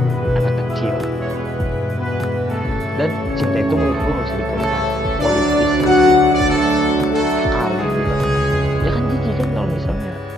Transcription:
<<
  \new Staff \with { instrumentName = "Trumpet section" } { \time 4/4 \key e \mixolydian \tempo 4 = 93 b'4 e''8. cis''16 b'4 b'8. a'16~ | a'4 cis''8. gis'16 a'4 a'4 | d''4 fis''8. d''16 a'4 a'8. fis'16 | gis'2. r4 | }
  \new Staff \with { instrumentName = "Pipe organ" } { \time 4/4 \key e \mixolydian b'1 | cis''1 | d''1 | cis''1 | }
  \new Staff \with { instrumentName = "Pipe organ" } { \clef bass \time 4/4 \key e \mixolydian << { <e e'>1~ | <e e'>1 | <d fis'>1 | <e e'>1 | } \\ { gis1 | a1~ | a1 | gis1 | } >> }
  \new Staff \with { instrumentName = "French horn section" } { \time 4/4 \key e \mixolydian b4 e'8. cis'16 b4 b8. a16~ | a4 cis'8. gis16 a4 a4 | d'4 fis'8. d'16 a4 a8. fis16 | gis2. r4 | }
  \new Staff \with { instrumentName = "Trombone section" } { \clef bass \time 4/4 \key e \mixolydian <b, gis>4 <b, gis>4 <b, gis>4 <b, gis>4 | <cis a>4 <cis a>4 <cis a>4 <cis a>4 | <d fis>4 <d fis>4 <d fis>4 <d fis>4 | <e gis>2.~ <e gis>8 r8 | }
  \new Staff \with { instrumentName = "Tuba" } { \clef bass \time 4/4 \key e \mixolydian e,,1 | a,,1 | d,2.~ d,8 r8 | cis,2.~ cis,8 r8 | }
>>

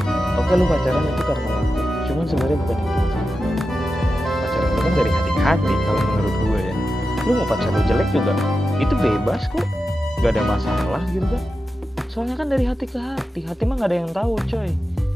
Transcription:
<<
  \new Staff \with { instrumentName = "Violin" } { \time 4/4 \key e \minor \tempo 4 = 108 b''2 b''4. r8 | g''4.~ g''16. gis''32 a''2 | c'''2 c'''4 b''8 a''8 | b''2 g''2 |
fis''4 b''2 a''4 | g''8 r2. r8 | }
  \new Staff \with { instrumentName = "Bandoneon" } { \time 4/4 \key e \minor <dis'' fis''>8. <c'' e''>8. <b' dis''>8. <a' c''>16 <b' dis''>8 <dis'' fis''>8. r16 | r4 <g' b'>8 <fis' a'>16 <g' b'>16 <a' c''>8 <b' d''>4 <c'' e''>8~ | <c'' e''>8 <c'' e''>4 <d'' fis''>8 <c'' e''>4 r4 | r4 <b' e''>8 <dis'' fis''>16 <e'' g''>8. <b' d''>8 <c'' e''>8 <b' dis''>8 |
<b' dis'' fis''>8 r2 <b' dis'' fis''>8 <b' dis'' fis''>8 r8 | e''8 r2. r8 | }
  \new Staff \with { instrumentName = "String section" } { \time 4/4 \key e \minor <dis fis fis'>4. <b dis' fis'>8 r8 <b dis' fis'>4. | <fis g e'>4. <g e' fis'>8 <a c' g'>8 <a c' g'>4. | <c' d' e'>4. <c' d' e'>8 <a c' e'>8 <a c' e'>4. | <b dis' fis'>4. <b dis' fis'>8 <c' d' e'>8 <c' d' e'>4. |
<b dis' fis'>8 r2 <b dis' fis'>8 <b dis' fis'>8 r8 | <g e' fis'>8 r2. r8 | }
  \new Staff \with { instrumentName = "Grand piano" } { \clef bass \time 4/4 \key e \minor <b,, b, dis fis fis'>4. <fis,, fis, dis fis b fis'>8 r8 <b,, b, dis fis b fis'>4. | <e, e fis g b>4. <b,, b, e g b fis'>8 <a,, a, e a c' g'>8 <e,, e, e a c' g'>4. | <c, c e c' d' g'>4. <g,, g, e c' d' g'>8 <c, c e a c' a'>8 <c, c e a c' a'>4. | <b,, b, dis fis b fis'>4. <fis,, fis, dis fis b fis'>8 <c, c d g c' e'>8 <g,, g, d g c' e'>4. |
<b, dis fis>8 r2 <b, dis fis>8 <b, dis fis>8 r8 | <e, g e' fis'>8 r2. r8 | }
  \new Staff \with { instrumentName = "Double bass" } { \clef bass \time 4/4 \key e \minor b,,4. fis,,8 r8 b,,4. | e,4. b,,8 a,,8 e,,4. | c,4. g,,8 c,8 c,4. | b,,4. fis,,8 c,8 g,,4. |
b,,8 r2 b,,8 b,,8 r8 | e,8 r2. r8 | }
>>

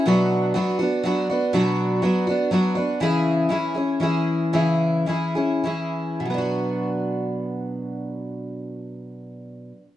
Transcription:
\new Staff \with { instrumentName = "Twelve-string acoustic guitar" } { \time 3/4 \key b \dorian \tempo 4 = 113 <b, fis b d' fis'>4 <fis b d' fis'>8 <b d' fis'>8 <fis b d' fis'>8 <b d' fis'>8 | <b, fis b d' fis'>4 <fis b d' fis'>8 <b d' fis'>8 <fis b d' fis'>8 <b d' fis'>8 | <cis e cis' e' gis'>4 <e cis' e' gis'>8 <cis' e' gis'>8 <e cis' e' gis'>4 | <cis e cis' e' gis'>4 <e cis' e' gis'>8 <cis' e' gis'>8 <e cis' e' gis'>4 |
<b, fis b d' fis'>2.~ | <b, fis b d' fis'>2. | }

